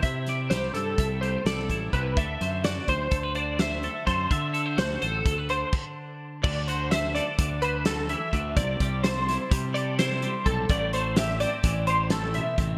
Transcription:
<<
  \new Staff \with { instrumentName = "Clean electric guitar" } { \time 9/8 \key d \mixolydian \tempo 4. = 84 e''4 c''8 a'4 c''8 a'4 b'8 | e''4 d''8 c''4 d''8 e''4 c''8 | e''4 c''8 a'4 c''8 r4. | d''8 c''8 e''8 d''4 b'8 a'8 e''4 |
d''4 c''4 r8 d''8 c''4 a'8 | d''8 c''8 e''8 d''4 c''8 a'8 e''4 | }
  \new Staff \with { instrumentName = "Clean electric guitar" } { \time 9/8 \key d \mixolydian << { e'8 d''4 a'8 e''8 a'8 d''8 e'8 e'8 | a'8 c''4 c''8 a'16 b'16 c''8 c''8 a'8 a'8 | a'8 a'16 c''8. c''8 a'16 b'16 c''8 r4. | r4 c''8 a'4 c''2 |
r4 a'8 e'4 a'8 e'4. | r4 g'8 c'4 g'2 | } \\ { c4 g4. g4. c8 | d4 fis'4. d4. d8 | d4 fis'4. d2 | d8 fis'4. d4 fis8 e8 d8 |
c8 g4. g4. g8 c8 | a,8 a4. e4 a,8 b,8 c8 | } >> }
  \new Staff \with { instrumentName = "Fingered electric bass" } { \clef bass \time 9/8 \key d \mixolydian c4 c,8 g,8 c,4 c,8 a,,8 c,8 | d,8 fis,4 d,8 d,2 fis,8 | d4 d,8 a,,8 d,4 r4. | d,2 d,2 d,8 |
c,8 c,4. c2 b,,8 | a,,2 a,,2 a,,8 | }
  \new DrumStaff \with { instrumentName = "Drums" } \drummode { \time 9/8 <hh bd>8 <hh sn>8 <hh sn>8 <hh sn>8 <hh bd>8 hh8 <hh sn>8 <hh bd>8 <hh bd>8 | <hh bd>8 <hh sn>8 <hh sn>8 <hh bd>8 <hh bd>8 hh8 <hh sn>8 hh8 <hh bd sn>8 | <hh bd>8 hh8 <hh sn>8 hh8 <hh bd>8 hh8 <cymc bd>4. | <cymc bd>8 hh8 <hh sn>8 <hh sn>8 <hh bd>8 hh8 <hh sn>8 hh8 <hh bd>8 |
<hh bd>8 <hh bd>8 <hh sn>8 <hh sn>8 <hh bd>8 hh8 <hh sn>8 hh8 <hh bd>8 | <hh bd>8 hh8 <hh sn>8 hh8 <hh bd>8 hh8 <hh sn>8 hh8 <hh bd>8 | }
>>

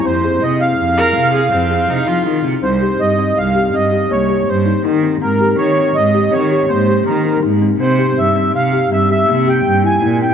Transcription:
<<
  \new Staff \with { instrumentName = "Accordion" } { \time 7/4 \key c \phrygian \tempo 4 = 162 c''4 ees''8 f''1~ f''8 r4 | c''4 ees''4 f''4 ees''4 des''4 c''4 r4 | bes'4 des''4 ees''4 des''4 c''4 bes'4 r4 | c''4 e''4 f''4 e''8 e''4 g''4 aes''4 g''8 | }
  \new Staff \with { instrumentName = "Viola" } { \time 7/4 \key c \phrygian r2 r8 bes'4 aes'8 c'4 ees'8 f'4~ f'16 r16 | r1. r4 | r1. r4 | r1. r4 | }
  \new Staff \with { instrumentName = "Kalimba" } { \time 7/4 \key c \phrygian c'8 aes'4 c'4 aes'8 c'8 aes'8 c'8 aes'4 ees'8 ees'8 c'8 | c'8 g'4 c'4 g'8 c'8 g'8 bes8 g'4 ees'8 ees'8 c'8 | c'8 g'4 c'4 g'8 c'8 g'8 bes8 g'4 ees'8 ees'8 c'8 | c'8 g'4 c'4 g'8 c'8 g'8 bes8 g'4 e'8 e'8 c'8 | }
  \new Staff \with { instrumentName = "Cello" } { \clef bass \time 7/4 \key c \phrygian f,4 c4 f,4 c4 f,4 c8 f8 ees8 c8 | c,4 g,4 c,4 g,4 c,4 g,4 ees4 | aes,4 ees4 aes,4 ees4 aes,4 ees4 aes,4 | c4 g,4 c4 g,4 c4 g,4 bes,4 | }
>>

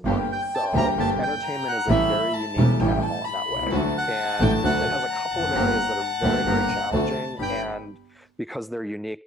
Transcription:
<<
  \new Staff \with { instrumentName = "Violin" } { \time 4/4 \key g \minor \tempo 4 = 131 g''2. bes''4 | b''4 a''4 g''8 a''8 b''4 | a''2. bes''8 a''8 | bes''4 a''4 bes''4 a''4 |
b''8 r2. r8 | }
  \new Staff \with { instrumentName = "Bandoneon" } { \time 4/4 \key g \minor r8 g''8 a''8 bes''8 a''8 g''4 fis''8 | e''4 r2. | r8 fis''4 g''8 fis''2~ | fis''2. r4 |
g''8 r2. r8 | }
  \new Staff \with { instrumentName = "String section" } { \time 4/4 \key g \minor <bes d' g'>8 r4 <bes d' g'>8 <bes d' g'>8 r4. | <a cis' g'>8 r4 <a cis' g'>8 <a cis' g'>8 r4. | <a d' fis'>8 r4 <a d' fis'>8 <a d' fis'>8 r4. | <bes d' g'>8 r4 <bes d' g'>8 <bes d' g'>8 r8 <c' d' fis'>8 r8 |
<b d' g'>8 r2. r8 | }
  \new Staff \with { instrumentName = "Upright piano" } { \clef bass \time 4/4 \key g \minor <g,, g, d g bes g'>8 r4 <d, d g bes g'>8 <g,, g, d g bes g'>8 r4. | <a,, a, cis g a e'>8 r4 <e,, e, cis g a e'>8 <a,, a, cis g a e'>8 r4 r32 b,,32 c,32 cis,32 | <d, d fis a fis'>8 r4 <a,, a, d fis a fis'>8 <d, d fis a fis'>8 r4 r32 e,32 f,32 fis,32 | <g,, g, d g bes g'>8 r4 <d, d g bes g'>8 <g,, g, d g bes g'>8 r8 <d, d a c' fis'>8 r8 |
<g, b d' g'>8 r2. r8 | }
  \new Staff \with { instrumentName = "Double bass" } { \clef bass \time 4/4 \key g \minor g,,8 r4 d,8 g,,8 r4. | a,,8 r4 e,,8 a,,8 r4 c,8 | d,8 r4 a,,8 d,8 r4 f,,8 | g,,8 r4 d,8 g,,8 r8 d,8 r8 |
g,,8 r2. r8 | }
>>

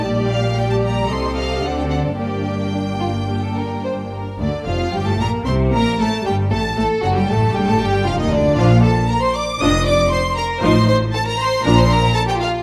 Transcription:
<<
  \new Staff \with { instrumentName = "Violin section" } { \time 4/4 \key g \minor \tempo 4 = 115 d''8 f''8 g''16 a''16 bes''8 c'''8 f''8 fis''16 g''16 fis''8 | g''2.~ g''8 r8 | d''8 f''8 g''16 a''16 bes''8 c'''8 bes''8 a''8 g''8 | a''8 a''8 fis''16 g''16 a''8 g''16 a''16 g''8 f''16 ees''16 d''8 |
f''8 a''8 bes''16 c'''16 d'''8 ees'''8 d'''8 c'''8 bes''8 | c'''8 c'''8 a''16 bes''16 c'''8 bes''16 c'''16 bes''8 a''16 g''16 f''8 | }
  \new Staff \with { instrumentName = "Violin section" } { \time 4/4 \key g \minor <g' d''>4 <g' d''>4 <a' ees''>4 <a' d''>4 | <g' d''>4 d'8 f'8 g'16 a'16 bes'8 c''8 bes'8 | d'8 f'8 g'16 a'16 bes'8 c''8 bes'8 a'8 g'8 | a'8 a'8 fis'16 g'16 a'8 g'16 a'16 g'8 f'16 ees'16 d'8 |
f'8 a'8 bes'16 c''16 d''8 ees''8 d''8 c''8 bes'8 | c''8 c''8 a'16 bes'16 c''8 bes'16 c''16 bes'8 a'16 g'16 f'8 | }
  \new Staff \with { instrumentName = "Viola section" } { \time 4/4 \key g \minor <g g'>4 <g g'>4 <c' g'>4 <c' d'>4 | <bes d'>2.~ <bes d'>8 r8 | d8 f8 g16 a16 bes8 c'8 bes8 a8 g8 | a8 a8 fis16 g16 a8 g16 a16 g8 f16 ees16 d8 |
<f d'>8 r4. <f d'>8 r4. | <f ees'>8 r4. <f d'>8 r4. | }
  \new Staff \with { instrumentName = "Cello section" } { \clef bass \time 4/4 \key g \minor bes,2 c4 d4 | g,2.~ g,8 r8 | d,8 f,8 g,16 a,16 bes,8 c8 bes,8 a,8 g,8 | a,8 a,8 fis,16 g,16 a,8 g,16 a,16 g,8 f,16 ees,16 d,8 |
bes,4 r4 f,4 r4 | a,4 r4 bes,4 r4 | }
  \new Staff \with { instrumentName = "Double bass section" } { \clef bass \time 4/4 \key g \minor bes,,2 c,4 d,4 | g,,2.~ g,,8 r8 | d,8 f,,8 g,,16 r16 bes,,8 c,8 bes,,8 a,,8 g,,8 | a,,8 a,,8 fis,,16 r16 a,,8 g,,16 r16 g,,8 f,,16 r16 d,8 |
bes,,4 r4 f,,4 r4 | a,,4 r4 bes,,4 r4 | }
>>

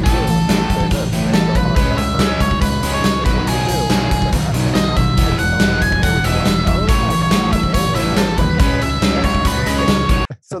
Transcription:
<<
  \new Staff \with { instrumentName = "Lead electric guitar" } { \time 4/4 \key cis \minor \tempo 4 = 140 a'2 r4 a'8 b'8 | b'8 e''4 cis''8 b'8. cis''8. b'8 | gis'2 r4 dis''8 e''8~ | e''8 fis''4 gis''8 fis''8 e''4 e''8 |
cis''8. cis''8. e''8 cis''8 e''8 a'8 b'8 | b'8 e''4 cis''8 b'8. cis''8. cis''8 | }
  \new Staff \with { instrumentName = "Overdriven electric guitar" } { \clef bass \time 4/4 \key cis \minor <a, e a>8 <a, e>8 <a, e a>8 <a, e>8 <a, e>8 <a, e a>8 <a, e>8 <a, e>8 | <cis gis cis'>8 <cis gis>8 <cis gis cis'>8 <cis gis>8 <cis gis>8 <cis gis cis'>8 <cis gis>8 <b, dis fis>8 | <b, dis fis>8 <b, dis>8 <b, dis fis>8 <b, dis>8 <b, dis>8 <b, dis fis>8 <b, dis>8 <b, dis>8 | <e gis b>8 <e gis>8 <e gis b>8 <e gis>8 <e gis>8 <e gis b>8 <e gis>8 <e gis>8 |
<a, e a>8 <a, e>8 <a, e a>8 <a, e>8 <a, e>8 <a, e a>8 <a, e>8 <a, e>8 | <cis gis cis'>8 <cis gis>8 <cis gis cis'>8 <cis gis>8 <cis gis>8 <cis gis cis'>8 <cis gis>8 <b, dis fis>8 | }
  \new Staff \with { instrumentName = "Fingered electric bass" } { \clef bass \time 4/4 \key cis \minor a,,8 a,,8 a,,8 a,,8 a,,8 a,,8 a,,8 b,,8 | cis,8 cis,8 cis,8 cis,8 cis,8 cis,8 cis,8 b,,8 | b,,8 b,,8 b,,8 b,,8 b,,8 b,,8 b,,8 b,,8 | e,,8 e,,8 e,,8 e,,8 e,,8 e,,8 e,,8 e,,8 |
a,,8 a,,8 a,,8 a,,8 a,,8 a,,8 a,,8 dis,8 | cis,8 cis,8 cis,8 cis,8 cis,8 cis,8 cis,8 b,,8 | }
  \new DrumStaff \with { instrumentName = "Drums" } \drummode { \time 4/4 <hh bd>8 hh8 <hh sn>8 <hh bd>16 bd16 <hh bd>8 hh8 <hh sn>8 <hh bd>8 | <hh bd>8 hh8 <hh sn>8 <hh bd>16 bd16 <hh bd>8 hh8 <hh sn>8 <hh bd>8 | hh8 hh8 <hh sn>8 <hh bd>16 bd16 <hh bd>8 hh8 <hh sn>8 <hh bd>8 | <hh bd>8 hh8 <hh sn>8 <hh bd>16 bd16 <hh bd>8 hh8 <hh sn>8 <hh bd>8 |
<hh bd>8 hh8 <hh sn>8 <hh bd>16 bd16 <hh bd>8 hh8 <hh sn>8 <hh bd>8 | <hh bd>8 hh8 <hh sn>8 <hh bd>16 bd16 <hh bd>8 hh8 <hh sn>8 <hh bd>8 | }
>>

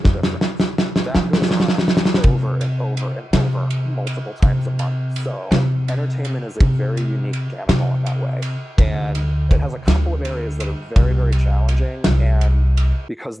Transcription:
<<
  \new Staff \with { instrumentName = "Upright bass" } { \clef bass \time 6/8 \key c \mixolydian \tempo 4. = 55 f,8 r4 f4. | c4. c4. | c4. c4. | c4. c4. |
d,4. d,4. | c,4. c,4. | }
  \new DrumStaff \with { instrumentName = "Drums" } \drummode { \time 6/8 <bd sn>16 sn16 sn16 sn16 sn16 sn16 sn16 sn32 sn32 sn32 sn32 sn32 sn32 sn32 sn32 sn32 sn32 | <bd cymr>8 cymr8 cymr8 <cymr sn>8 cymr8 cymr8 | <bd cymr>8 cymr8 cymr8 <cymr sn>8 cymr8 cymr8 | <bd cymr>8 cymr8 cymr8 <cymr sn>8 cymr8 cymr8 |
<bd cymr>8 cymr8 <bd cymr>8 <cymr sn>8 cymr8 cymr8 | <bd cymr>8 cymr8 cymr8 <cymr sn>8 cymr8 cymr8 | }
>>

